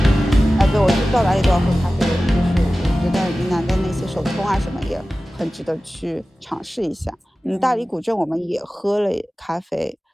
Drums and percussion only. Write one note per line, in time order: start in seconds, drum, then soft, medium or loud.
0.05 kick medium
0.05 open hi-hat soft
0.32 kick medium
0.32 open hi-hat medium
0.61 kick medium
0.61 open hi-hat soft
0.88 snare loud
0.88 open hi-hat medium
1.17 open hi-hat medium
1.43 kick loud
1.43 open hi-hat medium
1.71 open hi-hat soft
2.01 snare loud
2.01 open hi-hat medium
2.29 kick medium
2.29 open hi-hat soft
2.57 kick medium
2.57 open hi-hat medium
2.73 snare soft
2.85 kick medium
2.85 open hi-hat medium
3.14 snare loud
3.14 open hi-hat medium
3.40 open hi-hat soft
3.69 kick loud
3.69 open hi-hat medium
3.98 open hi-hat soft
4.25 snare loud
4.25 open hi-hat medium
4.54 kick medium
4.54 open hi-hat soft
4.82 kick medium
4.82 open hi-hat medium
5.11 kick medium
5.11 open hi-hat soft
5.25 snare soft
5.39 snare loud
5.39 open hi-hat medium
5.66 open hi-hat soft
5.95 kick loud
5.95 open hi-hat medium
6.23 open hi-hat soft
6.51 snare loud
6.51 open hi-hat medium
6.79 kick medium
6.79 open hi-hat soft
7.07 kick medium
7.36 kick medium
7.64 kick medium
7.78 snare medium
7.92 kick medium
8.07 snare medium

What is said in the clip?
哎，对我是到哪里都要喝咖啡的人，就是我觉得云南的那些手冲啊什么也很值得去尝试一下。嗯，大理古镇我们也喝了咖啡，